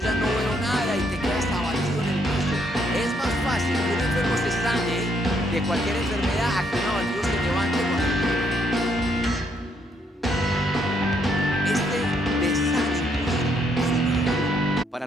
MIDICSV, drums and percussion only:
0, 0, Header, 1, 2, 480
1, 0, Start_track
1, 0, Tempo, 500835
1, 252, Time_signature, 4, 2, 24, 8
1, 14219, End_track
2, 0, Start_track
2, 0, Title_t, "Drums"
2, 0, Note_on_c, 9, 36, 107
2, 18, Note_on_c, 9, 54, 66
2, 93, Note_off_c, 9, 36, 0
2, 114, Note_off_c, 9, 54, 0
2, 224, Note_on_c, 9, 38, 111
2, 228, Note_on_c, 9, 46, 63
2, 256, Note_on_c, 9, 54, 26
2, 320, Note_off_c, 9, 38, 0
2, 324, Note_off_c, 9, 46, 0
2, 352, Note_off_c, 9, 54, 0
2, 371, Note_on_c, 9, 54, 28
2, 467, Note_off_c, 9, 54, 0
2, 492, Note_on_c, 9, 54, 68
2, 588, Note_off_c, 9, 54, 0
2, 601, Note_on_c, 9, 54, 27
2, 697, Note_off_c, 9, 54, 0
2, 702, Note_on_c, 9, 38, 113
2, 706, Note_on_c, 9, 46, 60
2, 708, Note_on_c, 9, 54, 101
2, 798, Note_off_c, 9, 38, 0
2, 802, Note_off_c, 9, 46, 0
2, 804, Note_off_c, 9, 54, 0
2, 828, Note_on_c, 9, 54, 27
2, 924, Note_off_c, 9, 54, 0
2, 954, Note_on_c, 9, 36, 74
2, 955, Note_on_c, 9, 54, 66
2, 1050, Note_off_c, 9, 36, 0
2, 1051, Note_off_c, 9, 54, 0
2, 1087, Note_on_c, 9, 54, 27
2, 1183, Note_off_c, 9, 54, 0
2, 1186, Note_on_c, 9, 38, 121
2, 1190, Note_on_c, 9, 46, 57
2, 1195, Note_on_c, 9, 36, 115
2, 1207, Note_on_c, 9, 54, 29
2, 1282, Note_off_c, 9, 38, 0
2, 1285, Note_off_c, 9, 46, 0
2, 1291, Note_off_c, 9, 36, 0
2, 1303, Note_off_c, 9, 54, 0
2, 1332, Note_on_c, 9, 54, 29
2, 1428, Note_off_c, 9, 54, 0
2, 1568, Note_on_c, 9, 54, 76
2, 1664, Note_off_c, 9, 54, 0
2, 1665, Note_on_c, 9, 38, 111
2, 1669, Note_on_c, 9, 46, 54
2, 1684, Note_on_c, 9, 54, 105
2, 1761, Note_off_c, 9, 38, 0
2, 1765, Note_off_c, 9, 46, 0
2, 1780, Note_off_c, 9, 54, 0
2, 1825, Note_on_c, 9, 54, 31
2, 1921, Note_off_c, 9, 54, 0
2, 1947, Note_on_c, 9, 54, 71
2, 2043, Note_off_c, 9, 54, 0
2, 2152, Note_on_c, 9, 38, 106
2, 2155, Note_on_c, 9, 36, 118
2, 2156, Note_on_c, 9, 49, 108
2, 2248, Note_off_c, 9, 38, 0
2, 2251, Note_off_c, 9, 36, 0
2, 2252, Note_off_c, 9, 49, 0
2, 2432, Note_on_c, 9, 54, 74
2, 2528, Note_off_c, 9, 54, 0
2, 2538, Note_on_c, 9, 54, 26
2, 2633, Note_on_c, 9, 38, 110
2, 2634, Note_off_c, 9, 54, 0
2, 2636, Note_on_c, 9, 46, 61
2, 2650, Note_on_c, 9, 54, 101
2, 2728, Note_off_c, 9, 38, 0
2, 2732, Note_off_c, 9, 46, 0
2, 2746, Note_off_c, 9, 54, 0
2, 2894, Note_on_c, 9, 54, 69
2, 2990, Note_off_c, 9, 54, 0
2, 3018, Note_on_c, 9, 54, 27
2, 3099, Note_on_c, 9, 38, 115
2, 3103, Note_on_c, 9, 46, 63
2, 3111, Note_on_c, 9, 36, 115
2, 3114, Note_off_c, 9, 54, 0
2, 3143, Note_on_c, 9, 54, 31
2, 3195, Note_off_c, 9, 38, 0
2, 3199, Note_off_c, 9, 46, 0
2, 3207, Note_off_c, 9, 36, 0
2, 3238, Note_off_c, 9, 54, 0
2, 3475, Note_on_c, 9, 54, 72
2, 3571, Note_off_c, 9, 54, 0
2, 3588, Note_on_c, 9, 38, 111
2, 3591, Note_on_c, 9, 46, 63
2, 3592, Note_on_c, 9, 54, 112
2, 3683, Note_off_c, 9, 38, 0
2, 3687, Note_off_c, 9, 46, 0
2, 3688, Note_off_c, 9, 54, 0
2, 3831, Note_on_c, 9, 36, 107
2, 3842, Note_on_c, 9, 54, 71
2, 3927, Note_off_c, 9, 36, 0
2, 3938, Note_off_c, 9, 54, 0
2, 4065, Note_on_c, 9, 38, 112
2, 4069, Note_on_c, 9, 46, 65
2, 4161, Note_off_c, 9, 38, 0
2, 4165, Note_off_c, 9, 46, 0
2, 4327, Note_on_c, 9, 54, 74
2, 4422, Note_off_c, 9, 54, 0
2, 4445, Note_on_c, 9, 54, 28
2, 4540, Note_on_c, 9, 38, 112
2, 4541, Note_off_c, 9, 54, 0
2, 4544, Note_on_c, 9, 46, 64
2, 4567, Note_on_c, 9, 54, 102
2, 4636, Note_off_c, 9, 38, 0
2, 4640, Note_off_c, 9, 46, 0
2, 4663, Note_off_c, 9, 54, 0
2, 4801, Note_on_c, 9, 54, 70
2, 4896, Note_off_c, 9, 54, 0
2, 4936, Note_on_c, 9, 54, 28
2, 5030, Note_on_c, 9, 36, 119
2, 5032, Note_off_c, 9, 54, 0
2, 5032, Note_on_c, 9, 38, 108
2, 5036, Note_on_c, 9, 46, 68
2, 5053, Note_on_c, 9, 54, 28
2, 5126, Note_off_c, 9, 36, 0
2, 5128, Note_off_c, 9, 38, 0
2, 5132, Note_off_c, 9, 46, 0
2, 5149, Note_off_c, 9, 54, 0
2, 5406, Note_on_c, 9, 54, 71
2, 5502, Note_off_c, 9, 54, 0
2, 5502, Note_on_c, 9, 38, 115
2, 5506, Note_on_c, 9, 46, 58
2, 5520, Note_on_c, 9, 54, 94
2, 5598, Note_off_c, 9, 38, 0
2, 5602, Note_off_c, 9, 46, 0
2, 5616, Note_off_c, 9, 54, 0
2, 5659, Note_on_c, 9, 54, 30
2, 5755, Note_off_c, 9, 54, 0
2, 5771, Note_on_c, 9, 54, 70
2, 5867, Note_off_c, 9, 54, 0
2, 5968, Note_on_c, 9, 38, 110
2, 5972, Note_on_c, 9, 46, 61
2, 5981, Note_on_c, 9, 36, 123
2, 6064, Note_off_c, 9, 38, 0
2, 6068, Note_off_c, 9, 46, 0
2, 6076, Note_off_c, 9, 36, 0
2, 6238, Note_on_c, 9, 54, 74
2, 6334, Note_off_c, 9, 54, 0
2, 6370, Note_on_c, 9, 54, 29
2, 6447, Note_on_c, 9, 38, 110
2, 6451, Note_on_c, 9, 46, 64
2, 6465, Note_off_c, 9, 54, 0
2, 6478, Note_on_c, 9, 54, 95
2, 6543, Note_off_c, 9, 38, 0
2, 6547, Note_off_c, 9, 46, 0
2, 6573, Note_off_c, 9, 54, 0
2, 6718, Note_on_c, 9, 54, 77
2, 6814, Note_off_c, 9, 54, 0
2, 6839, Note_on_c, 9, 54, 29
2, 6933, Note_on_c, 9, 38, 104
2, 6934, Note_on_c, 9, 36, 107
2, 6935, Note_off_c, 9, 54, 0
2, 6937, Note_on_c, 9, 46, 66
2, 6947, Note_on_c, 9, 54, 29
2, 7029, Note_off_c, 9, 36, 0
2, 7029, Note_off_c, 9, 38, 0
2, 7033, Note_off_c, 9, 46, 0
2, 7043, Note_off_c, 9, 54, 0
2, 7305, Note_on_c, 9, 54, 79
2, 7401, Note_off_c, 9, 54, 0
2, 7410, Note_on_c, 9, 38, 108
2, 7411, Note_on_c, 9, 54, 116
2, 7414, Note_on_c, 9, 46, 64
2, 7506, Note_off_c, 9, 38, 0
2, 7507, Note_off_c, 9, 54, 0
2, 7510, Note_off_c, 9, 46, 0
2, 7545, Note_on_c, 9, 54, 33
2, 7641, Note_off_c, 9, 54, 0
2, 7642, Note_on_c, 9, 49, 101
2, 7652, Note_on_c, 9, 36, 114
2, 7666, Note_on_c, 9, 54, 83
2, 7738, Note_off_c, 9, 49, 0
2, 7748, Note_off_c, 9, 36, 0
2, 7762, Note_off_c, 9, 54, 0
2, 7887, Note_on_c, 9, 38, 115
2, 7983, Note_off_c, 9, 38, 0
2, 8033, Note_on_c, 9, 54, 31
2, 8129, Note_off_c, 9, 54, 0
2, 8159, Note_on_c, 9, 54, 81
2, 8255, Note_off_c, 9, 54, 0
2, 8360, Note_on_c, 9, 38, 107
2, 8364, Note_on_c, 9, 46, 68
2, 8401, Note_on_c, 9, 54, 109
2, 8456, Note_off_c, 9, 38, 0
2, 8460, Note_off_c, 9, 46, 0
2, 8497, Note_off_c, 9, 54, 0
2, 8526, Note_on_c, 9, 54, 33
2, 8616, Note_on_c, 9, 36, 80
2, 8621, Note_off_c, 9, 54, 0
2, 8644, Note_on_c, 9, 54, 74
2, 8712, Note_off_c, 9, 36, 0
2, 8740, Note_off_c, 9, 54, 0
2, 8775, Note_on_c, 9, 54, 31
2, 8850, Note_on_c, 9, 57, 113
2, 8859, Note_on_c, 9, 36, 112
2, 8871, Note_off_c, 9, 54, 0
2, 8946, Note_off_c, 9, 57, 0
2, 8955, Note_off_c, 9, 36, 0
2, 9808, Note_on_c, 9, 38, 119
2, 9811, Note_on_c, 9, 49, 62
2, 9811, Note_on_c, 9, 57, 122
2, 9825, Note_on_c, 9, 36, 115
2, 9903, Note_off_c, 9, 38, 0
2, 9907, Note_off_c, 9, 49, 0
2, 9907, Note_off_c, 9, 57, 0
2, 9921, Note_off_c, 9, 36, 0
2, 10297, Note_on_c, 9, 38, 118
2, 10301, Note_on_c, 9, 49, 65
2, 10393, Note_off_c, 9, 38, 0
2, 10397, Note_off_c, 9, 49, 0
2, 10666, Note_on_c, 9, 36, 84
2, 10762, Note_off_c, 9, 36, 0
2, 10769, Note_on_c, 9, 38, 119
2, 10773, Note_on_c, 9, 49, 64
2, 10785, Note_on_c, 9, 36, 103
2, 10865, Note_off_c, 9, 38, 0
2, 10868, Note_off_c, 9, 49, 0
2, 10881, Note_off_c, 9, 36, 0
2, 11256, Note_on_c, 9, 38, 114
2, 11259, Note_on_c, 9, 49, 70
2, 11351, Note_off_c, 9, 38, 0
2, 11355, Note_off_c, 9, 49, 0
2, 11630, Note_on_c, 9, 36, 101
2, 11726, Note_off_c, 9, 36, 0
2, 11750, Note_on_c, 9, 36, 98
2, 11751, Note_on_c, 9, 38, 113
2, 11755, Note_on_c, 9, 49, 70
2, 11846, Note_off_c, 9, 36, 0
2, 11847, Note_off_c, 9, 38, 0
2, 11851, Note_off_c, 9, 49, 0
2, 12239, Note_on_c, 9, 38, 116
2, 12243, Note_on_c, 9, 49, 76
2, 12335, Note_off_c, 9, 38, 0
2, 12339, Note_off_c, 9, 49, 0
2, 12598, Note_on_c, 9, 36, 85
2, 12694, Note_off_c, 9, 36, 0
2, 12718, Note_on_c, 9, 36, 101
2, 12721, Note_on_c, 9, 38, 119
2, 12725, Note_on_c, 9, 49, 69
2, 12813, Note_off_c, 9, 36, 0
2, 12817, Note_off_c, 9, 38, 0
2, 12821, Note_off_c, 9, 49, 0
2, 13193, Note_on_c, 9, 38, 115
2, 13197, Note_on_c, 9, 49, 60
2, 13289, Note_off_c, 9, 38, 0
2, 13293, Note_off_c, 9, 49, 0
2, 13559, Note_on_c, 9, 36, 94
2, 13655, Note_off_c, 9, 36, 0
2, 13670, Note_on_c, 9, 38, 122
2, 13674, Note_on_c, 9, 49, 67
2, 13679, Note_on_c, 9, 36, 104
2, 13766, Note_off_c, 9, 38, 0
2, 13770, Note_off_c, 9, 49, 0
2, 13775, Note_off_c, 9, 36, 0
2, 14154, Note_on_c, 9, 38, 117
2, 14157, Note_on_c, 9, 49, 64
2, 14219, Note_off_c, 9, 38, 0
2, 14219, Note_off_c, 9, 49, 0
2, 14219, End_track
0, 0, End_of_file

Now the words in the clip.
ya no veo nada y te quedas abatido en el piso? Es más fácil que un enfermo se sane de cualquier enfermedad a que un abatido se levante cuando no quiere. Este desánimo es un peligro para